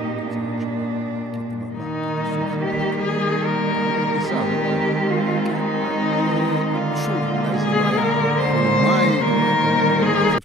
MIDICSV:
0, 0, Header, 1, 5, 480
1, 0, Start_track
1, 0, Key_signature, -3, "major"
1, 0, Tempo, 978793
1, 851, Time_signature, 6, 3, 24, 8
1, 851, Tempo, 870827
1, 1331, Tempo, 832178
1, 3251, Tempo, 819672
1, 5856, End_track
2, 0, Start_track
2, 0, Title_t, "Cello"
2, 0, Program_c, 0, 42
2, 0, Note_on_c, 0, 67, 39
2, 117, Note_off_c, 0, 67, 0
2, 854, Note_on_c, 0, 63, 57
2, 1311, Note_off_c, 0, 63, 0
2, 1333, Note_on_c, 0, 67, 63
2, 1563, Note_off_c, 0, 67, 0
2, 1566, Note_on_c, 0, 68, 68
2, 1809, Note_on_c, 0, 70, 72
2, 1817, Note_off_c, 0, 68, 0
2, 2283, Note_on_c, 0, 67, 68
2, 2292, Note_off_c, 0, 70, 0
2, 2771, Note_on_c, 0, 65, 61
2, 2780, Note_off_c, 0, 67, 0
2, 3016, Note_on_c, 0, 63, 79
2, 3025, Note_off_c, 0, 65, 0
2, 3718, Note_on_c, 0, 65, 65
2, 3727, Note_off_c, 0, 63, 0
2, 4199, Note_off_c, 0, 65, 0
2, 4202, Note_on_c, 0, 68, 78
2, 4446, Note_on_c, 0, 70, 78
2, 4455, Note_off_c, 0, 68, 0
2, 4687, Note_on_c, 0, 72, 81
2, 4696, Note_off_c, 0, 70, 0
2, 5172, Note_on_c, 0, 70, 85
2, 5181, Note_off_c, 0, 72, 0
2, 5644, Note_on_c, 0, 68, 88
2, 5653, Note_off_c, 0, 70, 0
2, 5856, Note_off_c, 0, 68, 0
2, 5856, End_track
3, 0, Start_track
3, 0, Title_t, "Cello"
3, 0, Program_c, 1, 42
3, 0, Note_on_c, 1, 63, 37
3, 131, Note_on_c, 1, 62, 32
3, 139, Note_off_c, 1, 63, 0
3, 745, Note_off_c, 1, 62, 0
3, 1089, Note_on_c, 1, 58, 41
3, 1800, Note_off_c, 1, 58, 0
3, 1812, Note_on_c, 1, 58, 46
3, 2280, Note_off_c, 1, 58, 0
3, 2286, Note_on_c, 1, 60, 45
3, 2518, Note_off_c, 1, 60, 0
3, 2522, Note_on_c, 1, 60, 44
3, 3233, Note_off_c, 1, 60, 0
3, 3246, Note_on_c, 1, 60, 45
3, 3709, Note_off_c, 1, 60, 0
3, 3955, Note_on_c, 1, 58, 47
3, 4676, Note_off_c, 1, 58, 0
3, 4689, Note_on_c, 1, 58, 49
3, 5159, Note_off_c, 1, 58, 0
3, 5168, Note_on_c, 1, 58, 58
3, 5400, Note_off_c, 1, 58, 0
3, 5404, Note_on_c, 1, 58, 49
3, 5856, Note_off_c, 1, 58, 0
3, 5856, End_track
4, 0, Start_track
4, 0, Title_t, "Cello"
4, 0, Program_c, 2, 42
4, 0, Note_on_c, 2, 58, 39
4, 502, Note_off_c, 2, 58, 0
4, 1089, Note_on_c, 2, 55, 45
4, 1800, Note_off_c, 2, 55, 0
4, 1814, Note_on_c, 2, 55, 41
4, 2281, Note_off_c, 2, 55, 0
4, 2291, Note_on_c, 2, 56, 42
4, 2522, Note_off_c, 2, 56, 0
4, 2526, Note_on_c, 2, 56, 47
4, 3235, Note_off_c, 2, 56, 0
4, 3250, Note_on_c, 2, 56, 39
4, 3711, Note_off_c, 2, 56, 0
4, 3957, Note_on_c, 2, 56, 51
4, 4677, Note_off_c, 2, 56, 0
4, 4691, Note_on_c, 2, 56, 49
4, 5159, Note_off_c, 2, 56, 0
4, 5172, Note_on_c, 2, 55, 52
4, 5404, Note_off_c, 2, 55, 0
4, 5412, Note_on_c, 2, 55, 53
4, 5856, Note_off_c, 2, 55, 0
4, 5856, End_track
5, 0, Start_track
5, 0, Title_t, "Cello"
5, 0, Program_c, 3, 42
5, 0, Note_on_c, 3, 46, 40
5, 119, Note_off_c, 3, 46, 0
5, 134, Note_on_c, 3, 46, 37
5, 734, Note_off_c, 3, 46, 0
5, 853, Note_on_c, 3, 51, 58
5, 1490, Note_off_c, 3, 51, 0
5, 1573, Note_on_c, 3, 51, 58
5, 2207, Note_off_c, 3, 51, 0
5, 2291, Note_on_c, 3, 51, 60
5, 2929, Note_off_c, 3, 51, 0
5, 3011, Note_on_c, 3, 51, 59
5, 3636, Note_off_c, 3, 51, 0
5, 3716, Note_on_c, 3, 50, 63
5, 4362, Note_off_c, 3, 50, 0
5, 4447, Note_on_c, 3, 50, 68
5, 5084, Note_off_c, 3, 50, 0
5, 5168, Note_on_c, 3, 51, 71
5, 5804, Note_off_c, 3, 51, 0
5, 5856, End_track
0, 0, End_of_file